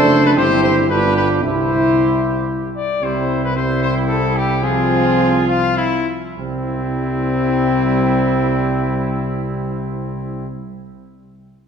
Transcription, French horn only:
0, 0, Header, 1, 2, 480
1, 0, Start_track
1, 0, Key_signature, 0, "major"
1, 0, Tempo, 529568
1, 1290, Time_signature, 3, 2, 24, 8
1, 3222, Tempo, 546946
1, 4662, Tempo, 578035
1, 5142, Tempo, 617920
1, 9723, End_track
2, 0, Start_track
2, 0, Title_t, "French horn"
2, 0, Program_c, 0, 60
2, 0, Note_on_c, 0, 62, 106
2, 331, Note_on_c, 0, 64, 101
2, 344, Note_off_c, 0, 62, 0
2, 804, Note_on_c, 0, 65, 86
2, 817, Note_off_c, 0, 64, 0
2, 1290, Note_on_c, 0, 64, 97
2, 1304, Note_off_c, 0, 65, 0
2, 2498, Note_off_c, 0, 64, 0
2, 2745, Note_on_c, 0, 60, 88
2, 3191, Note_off_c, 0, 60, 0
2, 3229, Note_on_c, 0, 60, 84
2, 4159, Note_off_c, 0, 60, 0
2, 4176, Note_on_c, 0, 60, 109
2, 5357, Note_off_c, 0, 60, 0
2, 5617, Note_on_c, 0, 60, 101
2, 8793, Note_off_c, 0, 60, 0
2, 9723, End_track
0, 0, End_of_file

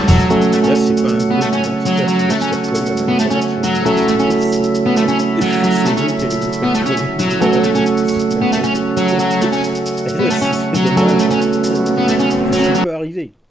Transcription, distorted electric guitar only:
0, 0, Header, 1, 2, 480
1, 0, Start_track
1, 0, Key_signature, 3, "minor"
1, 0, Tempo, 444444
1, 328, Time_signature, 4, 2, 24, 8
1, 13868, End_track
2, 0, Start_track
2, 0, Title_t, "Distorted electric guitar"
2, 0, Program_c, 0, 30
2, 87, Note_on_c, 0, 54, 79
2, 316, Note_off_c, 0, 54, 0
2, 329, Note_on_c, 0, 54, 76
2, 557, Note_off_c, 0, 54, 0
2, 569, Note_on_c, 0, 57, 68
2, 625, Note_off_c, 0, 57, 0
2, 688, Note_on_c, 0, 61, 70
2, 783, Note_off_c, 0, 61, 0
2, 1410, Note_on_c, 0, 59, 98
2, 1503, Note_off_c, 0, 59, 0
2, 1529, Note_on_c, 0, 57, 75
2, 1586, Note_off_c, 0, 57, 0
2, 1649, Note_on_c, 0, 61, 73
2, 1743, Note_off_c, 0, 61, 0
2, 2010, Note_on_c, 0, 54, 73
2, 2237, Note_off_c, 0, 54, 0
2, 2250, Note_on_c, 0, 54, 71
2, 2478, Note_off_c, 0, 54, 0
2, 2490, Note_on_c, 0, 57, 69
2, 2546, Note_off_c, 0, 57, 0
2, 2610, Note_on_c, 0, 61, 70
2, 2703, Note_off_c, 0, 61, 0
2, 3329, Note_on_c, 0, 59, 97
2, 3423, Note_off_c, 0, 59, 0
2, 3449, Note_on_c, 0, 57, 70
2, 3506, Note_off_c, 0, 57, 0
2, 3570, Note_on_c, 0, 61, 73
2, 3663, Note_off_c, 0, 61, 0
2, 3929, Note_on_c, 0, 54, 75
2, 4157, Note_off_c, 0, 54, 0
2, 4170, Note_on_c, 0, 54, 72
2, 4398, Note_off_c, 0, 54, 0
2, 4409, Note_on_c, 0, 57, 68
2, 4465, Note_off_c, 0, 57, 0
2, 4529, Note_on_c, 0, 61, 66
2, 4623, Note_off_c, 0, 61, 0
2, 5247, Note_on_c, 0, 59, 100
2, 5342, Note_off_c, 0, 59, 0
2, 5367, Note_on_c, 0, 57, 76
2, 5425, Note_off_c, 0, 57, 0
2, 5488, Note_on_c, 0, 61, 74
2, 5583, Note_off_c, 0, 61, 0
2, 5848, Note_on_c, 0, 54, 77
2, 6077, Note_off_c, 0, 54, 0
2, 6089, Note_on_c, 0, 54, 75
2, 6317, Note_off_c, 0, 54, 0
2, 6329, Note_on_c, 0, 57, 68
2, 6386, Note_off_c, 0, 57, 0
2, 6448, Note_on_c, 0, 61, 70
2, 6542, Note_off_c, 0, 61, 0
2, 7168, Note_on_c, 0, 59, 94
2, 7263, Note_off_c, 0, 59, 0
2, 7289, Note_on_c, 0, 57, 72
2, 7346, Note_off_c, 0, 57, 0
2, 7409, Note_on_c, 0, 61, 74
2, 7503, Note_off_c, 0, 61, 0
2, 7769, Note_on_c, 0, 54, 73
2, 7997, Note_off_c, 0, 54, 0
2, 8010, Note_on_c, 0, 54, 80
2, 8237, Note_off_c, 0, 54, 0
2, 8249, Note_on_c, 0, 57, 66
2, 8306, Note_off_c, 0, 57, 0
2, 8368, Note_on_c, 0, 61, 68
2, 8463, Note_off_c, 0, 61, 0
2, 9089, Note_on_c, 0, 59, 92
2, 9183, Note_off_c, 0, 59, 0
2, 9208, Note_on_c, 0, 57, 75
2, 9265, Note_off_c, 0, 57, 0
2, 9328, Note_on_c, 0, 61, 75
2, 9423, Note_off_c, 0, 61, 0
2, 9689, Note_on_c, 0, 54, 74
2, 9917, Note_off_c, 0, 54, 0
2, 9928, Note_on_c, 0, 54, 72
2, 10157, Note_off_c, 0, 54, 0
2, 10168, Note_on_c, 0, 57, 72
2, 10225, Note_off_c, 0, 57, 0
2, 10289, Note_on_c, 0, 61, 71
2, 10383, Note_off_c, 0, 61, 0
2, 11007, Note_on_c, 0, 59, 101
2, 11102, Note_off_c, 0, 59, 0
2, 11127, Note_on_c, 0, 57, 73
2, 11184, Note_off_c, 0, 57, 0
2, 11249, Note_on_c, 0, 61, 72
2, 11343, Note_off_c, 0, 61, 0
2, 11607, Note_on_c, 0, 54, 76
2, 11836, Note_off_c, 0, 54, 0
2, 11847, Note_on_c, 0, 54, 75
2, 12076, Note_off_c, 0, 54, 0
2, 12091, Note_on_c, 0, 57, 69
2, 12146, Note_off_c, 0, 57, 0
2, 12211, Note_on_c, 0, 61, 70
2, 12304, Note_off_c, 0, 61, 0
2, 12932, Note_on_c, 0, 59, 96
2, 13025, Note_off_c, 0, 59, 0
2, 13052, Note_on_c, 0, 57, 74
2, 13107, Note_off_c, 0, 57, 0
2, 13169, Note_on_c, 0, 61, 70
2, 13263, Note_off_c, 0, 61, 0
2, 13531, Note_on_c, 0, 54, 75
2, 13758, Note_off_c, 0, 54, 0
2, 13769, Note_on_c, 0, 54, 78
2, 13868, Note_off_c, 0, 54, 0
2, 13868, End_track
0, 0, End_of_file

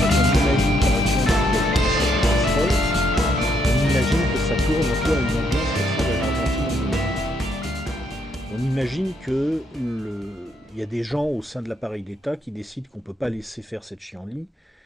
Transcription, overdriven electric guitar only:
0, 0, Header, 1, 2, 480
1, 0, Start_track
1, 0, Tempo, 470219
1, 1795, Time_signature, 4, 2, 24, 8
1, 14863, End_track
2, 0, Start_track
2, 0, Title_t, "Overdriven electric guitar"
2, 0, Program_c, 0, 29
2, 34, Note_on_c, 0, 76, 77
2, 98, Note_off_c, 0, 76, 0
2, 102, Note_on_c, 0, 77, 112
2, 329, Note_off_c, 0, 77, 0
2, 340, Note_on_c, 0, 79, 102
2, 1268, Note_off_c, 0, 79, 0
2, 1297, Note_on_c, 0, 69, 92
2, 1766, Note_off_c, 0, 69, 0
2, 1770, Note_on_c, 0, 72, 110
2, 2016, Note_on_c, 0, 74, 105
2, 2030, Note_off_c, 0, 72, 0
2, 2492, Note_off_c, 0, 74, 0
2, 2496, Note_on_c, 0, 76, 91
2, 2737, Note_off_c, 0, 76, 0
2, 2741, Note_on_c, 0, 77, 111
2, 2965, Note_off_c, 0, 77, 0
2, 2977, Note_on_c, 0, 77, 109
2, 3208, Note_off_c, 0, 77, 0
2, 3212, Note_on_c, 0, 76, 88
2, 3453, Note_off_c, 0, 76, 0
2, 3457, Note_on_c, 0, 74, 106
2, 3923, Note_on_c, 0, 70, 93
2, 3963, Note_off_c, 0, 74, 0
2, 5100, Note_off_c, 0, 70, 0
2, 5125, Note_on_c, 0, 70, 83
2, 5587, Note_off_c, 0, 70, 0
2, 5628, Note_on_c, 0, 72, 93
2, 5856, Note_off_c, 0, 72, 0
2, 5862, Note_on_c, 0, 74, 96
2, 6316, Note_off_c, 0, 74, 0
2, 6352, Note_on_c, 0, 76, 80
2, 6801, Note_off_c, 0, 76, 0
2, 7083, Note_on_c, 0, 76, 81
2, 7526, Note_off_c, 0, 76, 0
2, 7558, Note_on_c, 0, 74, 92
2, 7785, Note_off_c, 0, 74, 0
2, 7789, Note_on_c, 0, 77, 87
2, 8026, Note_off_c, 0, 77, 0
2, 8031, Note_on_c, 0, 79, 87
2, 9191, Note_off_c, 0, 79, 0
2, 9960, Note_on_c, 0, 74, 80
2, 10197, Note_off_c, 0, 74, 0
2, 10201, Note_on_c, 0, 77, 92
2, 10423, Note_off_c, 0, 77, 0
2, 10436, Note_on_c, 0, 77, 115
2, 10658, Note_off_c, 0, 77, 0
2, 10678, Note_on_c, 0, 76, 84
2, 10914, Note_off_c, 0, 76, 0
2, 10918, Note_on_c, 0, 74, 98
2, 11128, Note_off_c, 0, 74, 0
2, 11140, Note_on_c, 0, 74, 94
2, 11592, Note_off_c, 0, 74, 0
2, 11620, Note_on_c, 0, 79, 111
2, 13025, Note_off_c, 0, 79, 0
2, 14863, End_track
0, 0, End_of_file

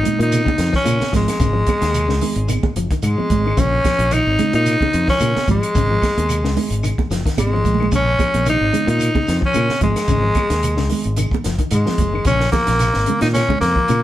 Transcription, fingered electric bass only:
0, 0, Header, 1, 3, 480
1, 0, Start_track
1, 0, Key_signature, -5, "minor"
1, 0, Tempo, 542495
1, 1248, Time_signature, 4, 2, 24, 8
1, 12418, End_track
2, 0, Start_track
2, 0, Title_t, "Fingered electric bass"
2, 0, Program_c, 0, 33
2, 172, Note_on_c, 0, 46, 86
2, 356, Note_off_c, 0, 46, 0
2, 517, Note_on_c, 0, 41, 92
2, 619, Note_off_c, 0, 41, 0
2, 755, Note_on_c, 0, 46, 88
2, 858, Note_off_c, 0, 46, 0
2, 1006, Note_on_c, 0, 32, 82
2, 1105, Note_off_c, 0, 32, 0
2, 1241, Note_on_c, 0, 32, 101
2, 1426, Note_off_c, 0, 32, 0
2, 1610, Note_on_c, 0, 39, 83
2, 1848, Note_off_c, 0, 39, 0
2, 1848, Note_on_c, 0, 37, 90
2, 1936, Note_off_c, 0, 37, 0
2, 2089, Note_on_c, 0, 32, 76
2, 2275, Note_off_c, 0, 32, 0
2, 2443, Note_on_c, 0, 30, 73
2, 2544, Note_off_c, 0, 30, 0
2, 2679, Note_on_c, 0, 44, 85
2, 2782, Note_off_c, 0, 44, 0
2, 2924, Note_on_c, 0, 32, 80
2, 3109, Note_off_c, 0, 32, 0
2, 3160, Note_on_c, 0, 34, 94
2, 3346, Note_off_c, 0, 34, 0
2, 3528, Note_on_c, 0, 34, 87
2, 3714, Note_off_c, 0, 34, 0
2, 3777, Note_on_c, 0, 32, 82
2, 3862, Note_off_c, 0, 32, 0
2, 4014, Note_on_c, 0, 46, 86
2, 4199, Note_off_c, 0, 46, 0
2, 4371, Note_on_c, 0, 41, 95
2, 4469, Note_off_c, 0, 41, 0
2, 4606, Note_on_c, 0, 46, 91
2, 4706, Note_off_c, 0, 46, 0
2, 4845, Note_on_c, 0, 32, 91
2, 4946, Note_off_c, 0, 32, 0
2, 5092, Note_on_c, 0, 32, 98
2, 5273, Note_off_c, 0, 32, 0
2, 5464, Note_on_c, 0, 39, 83
2, 5701, Note_off_c, 0, 39, 0
2, 5701, Note_on_c, 0, 37, 82
2, 5784, Note_off_c, 0, 37, 0
2, 5933, Note_on_c, 0, 32, 81
2, 6118, Note_off_c, 0, 32, 0
2, 6287, Note_on_c, 0, 30, 75
2, 6387, Note_off_c, 0, 30, 0
2, 6524, Note_on_c, 0, 32, 78
2, 6743, Note_off_c, 0, 32, 0
2, 6773, Note_on_c, 0, 34, 69
2, 6987, Note_off_c, 0, 34, 0
2, 7010, Note_on_c, 0, 34, 93
2, 7192, Note_off_c, 0, 34, 0
2, 7383, Note_on_c, 0, 34, 77
2, 7564, Note_off_c, 0, 34, 0
2, 7618, Note_on_c, 0, 32, 81
2, 7702, Note_off_c, 0, 32, 0
2, 7852, Note_on_c, 0, 46, 90
2, 8037, Note_off_c, 0, 46, 0
2, 8214, Note_on_c, 0, 41, 90
2, 8311, Note_off_c, 0, 41, 0
2, 8457, Note_on_c, 0, 46, 88
2, 8552, Note_off_c, 0, 46, 0
2, 8684, Note_on_c, 0, 32, 91
2, 8784, Note_off_c, 0, 32, 0
2, 8924, Note_on_c, 0, 32, 110
2, 9108, Note_off_c, 0, 32, 0
2, 9293, Note_on_c, 0, 39, 91
2, 9538, Note_off_c, 0, 39, 0
2, 9538, Note_on_c, 0, 37, 86
2, 9622, Note_off_c, 0, 37, 0
2, 9781, Note_on_c, 0, 32, 82
2, 9962, Note_off_c, 0, 32, 0
2, 10136, Note_on_c, 0, 30, 79
2, 10231, Note_off_c, 0, 30, 0
2, 10365, Note_on_c, 0, 44, 90
2, 10465, Note_off_c, 0, 44, 0
2, 10603, Note_on_c, 0, 30, 78
2, 10787, Note_off_c, 0, 30, 0
2, 10842, Note_on_c, 0, 34, 92
2, 11026, Note_off_c, 0, 34, 0
2, 11218, Note_on_c, 0, 34, 86
2, 11400, Note_off_c, 0, 34, 0
2, 11455, Note_on_c, 0, 32, 80
2, 11540, Note_off_c, 0, 32, 0
2, 11695, Note_on_c, 0, 46, 90
2, 11878, Note_off_c, 0, 46, 0
2, 12046, Note_on_c, 0, 41, 93
2, 12146, Note_off_c, 0, 41, 0
2, 12294, Note_on_c, 0, 46, 89
2, 12390, Note_off_c, 0, 46, 0
2, 12418, End_track
3, 0, Start_track
3, 0, Title_t, "Muted fingered electric bass strokes"
3, 415, Note_on_c, 9, 29, 33
3, 504, Note_off_c, 9, 29, 0
3, 884, Note_on_c, 9, 29, 31
3, 972, Note_off_c, 9, 29, 0
3, 2327, Note_on_c, 9, 29, 34
3, 2416, Note_off_c, 9, 29, 0
3, 4256, Note_on_c, 9, 29, 37
3, 4344, Note_off_c, 9, 29, 0
3, 4744, Note_on_c, 9, 29, 35
3, 4833, Note_off_c, 9, 29, 0
3, 4989, Note_on_c, 9, 29, 34
3, 5077, Note_off_c, 9, 29, 0
3, 8582, Note_on_c, 9, 29, 37
3, 8671, Note_off_c, 9, 29, 0
3, 10010, Note_on_c, 9, 29, 39
3, 10098, Note_off_c, 9, 29, 0
3, 12418, End_track
0, 0, End_of_file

